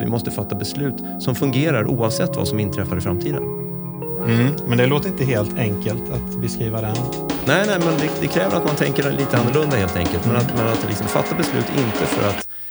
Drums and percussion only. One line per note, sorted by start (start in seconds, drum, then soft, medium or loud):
6.95 closed hi-hat medium
7.04 closed hi-hat soft
7.12 closed hi-hat medium
7.29 snare loud
7.29 closed hi-hat medium
7.38 snare soft
7.46 closed hi-hat medium
7.64 closed hi-hat medium
7.73 cross-stick medium
7.81 snare loud
7.81 snare soft
7.81 closed hi-hat medium
7.90 snare loud
7.90 closed hi-hat medium
7.98 snare loud
7.98 closed hi-hat medium
8.06 cross-stick soft
8.06 snare loud
8.06 closed hi-hat medium
8.15 closed hi-hat medium
8.25 snare soft
8.33 closed hi-hat medium
8.42 snare soft
8.50 closed hi-hat medium
8.67 snare loud
8.67 closed hi-hat medium
8.77 snare medium
8.85 closed hi-hat medium
8.94 snare soft
9.02 cross-stick soft
9.02 closed hi-hat medium
9.19 snare soft
9.19 closed hi-hat medium
9.28 snare soft
9.36 snare loud
9.36 closed hi-hat medium
9.46 snare soft
9.53 closed hi-hat medium
9.63 cross-stick medium
9.63 closed hi-hat soft
9.71 closed hi-hat medium
9.81 closed hi-hat soft
9.88 closed hi-hat medium
10.05 snare loud
10.05 closed hi-hat medium
10.14 snare soft
10.23 closed hi-hat medium
10.40 closed hi-hat medium
10.49 cross-stick medium
10.56 snare soft
10.56 closed hi-hat medium
10.66 snare medium
10.74 snare loud
10.74 closed hi-hat medium
10.83 cross-stick medium
10.92 closed hi-hat medium
11.01 snare soft
11.09 closed hi-hat medium
11.17 snare soft
11.25 closed hi-hat medium
11.43 snare loud
11.43 closed hi-hat medium
11.52 snare medium
11.61 closed hi-hat medium
11.70 snare soft
11.77 cross-stick soft
11.77 snare loud
11.77 closed hi-hat medium
11.86 snare soft
11.95 snare soft
11.95 snare loud
11.95 closed hi-hat medium
12.04 snare loud
12.04 closed hi-hat medium
12.12 snare loud
12.12 closed hi-hat medium
12.21 snare loud
12.21 closed hi-hat medium
12.30 closed hi-hat medium
12.38 cross-stick medium
12.38 closed hi-hat soft